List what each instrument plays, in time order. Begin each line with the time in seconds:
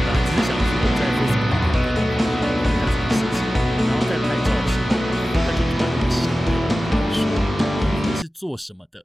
Already playing: picked electric bass B1, distorted electric guitar B2 F#3 B3 D4
0.14 distorted electric guitar F#3 B3 D4, kick, open hi-hat
0.37 picked electric bass B1, distorted electric guitar B2 F#3 B3 D4, snare, open hi-hat
0.60 picked electric bass B1, distorted electric guitar F#3 B3 D4, kick, open hi-hat
0.83 picked electric bass B1, kick, snare
0.96 snare
1.05 picked electric bass B1
1.17 high tom
1.28 picked electric bass B1, distorted electric guitar B2 F#3 B3 D4, mid tom
1.51 picked electric bass B1, distorted electric guitar F#3 B3 D4, floor tom
1.62 floor tom
1.73 picked electric bass B1, steel-string acoustic guitar B2, distorted electric guitar B2 F#3 B3, kick, closed hi-hat
1.96 picked electric bass B1, distorted electric guitar B2 F#3 B3, steel-string acoustic guitar A3, closed hi-hat
2.18 picked electric bass B1, distorted electric guitar B2 F#3 B3, steel-string acoustic guitar F#3, snare, closed hi-hat
2.42 distorted electric guitar B2 F#3 B3, steel-string acoustic guitar D4, closed hi-hat
2.64 picked electric bass F#1, distorted electric guitar B2 F#3 B3, steel-string acoustic guitar A3, kick, closed hi-hat
2.87 picked electric bass B1, distorted electric guitar B2 F#3 B3, steel-string acoustic guitar F#3, kick, closed hi-hat
3.10 picked electric bass B1, distorted electric guitar B2 F#3 B3, steel-string acoustic guitar A3, snare, closed hi-hat
3.32 picked electric bass B1, distorted electric guitar B2 F#3 B3, steel-string acoustic guitar F#3, closed hi-hat
3.55 picked electric bass B1, steel-string acoustic guitar B2, distorted electric guitar B2 F#3 B3, kick, closed hi-hat
3.77 picked electric bass B1, distorted electric guitar B2 F#3 B3, steel-string acoustic guitar A3, closed hi-hat
4.00 picked electric bass B1, distorted electric guitar B2 F#3 B3, steel-string acoustic guitar F#3, snare, closed hi-hat
4.22 distorted electric guitar B2 F#3 B3, steel-string acoustic guitar D4, closed hi-hat
4.37 snare
4.45 picked electric bass B1, distorted electric guitar B2 F#3 B3, steel-string acoustic guitar A3, kick, closed hi-hat
4.67 distorted electric guitar B2 F#3 B3, steel-string acoustic guitar F#3, kick, closed hi-hat
4.89 picked electric bass B1, distorted electric guitar B2 F#3 B3, steel-string acoustic guitar A3, snare, closed hi-hat
5.12 distorted electric guitar B2 F#3 B3, steel-string acoustic guitar F#3, closed hi-hat
5.34 picked electric bass E1, distorted electric guitar E2 B2 E3, steel-string acoustic guitar E3 B3 E4, kick, crash
5.47 snare
5.57 picked electric bass E1, steel-string acoustic guitar E3 B3, kick, ride
5.79 picked electric bass E1, steel-string acoustic guitar E3 B3 E4, snare, ride
6.01 steel-string acoustic guitar E3 B3, kick, ride
6.24 picked electric bass E1, steel-string acoustic guitar E3 B3, ride
6.46 steel-string acoustic guitar E3 B3 E4, kick, ride
6.69 picked electric bass A1, steel-string acoustic guitar E3 B3, snare, ride
6.91 picked electric bass G1, distorted electric guitar G2 D3 G3, steel-string acoustic guitar G3 A3 D4, kick, ride
7.14 picked electric bass G1, steel-string acoustic guitar G3 A3 D4, ride
7.26 snare
7.36 picked electric bass G1, steel-string acoustic guitar G3 A3, kick, ride
7.59 picked electric bass G1, steel-string acoustic guitar G3 A3 D4, snare, ride
7.81 picked electric bass G1, steel-string acoustic guitar G3 A3, kick, ride
8.04 picked electric bass D2, steel-string acoustic guitar G3 A3, ride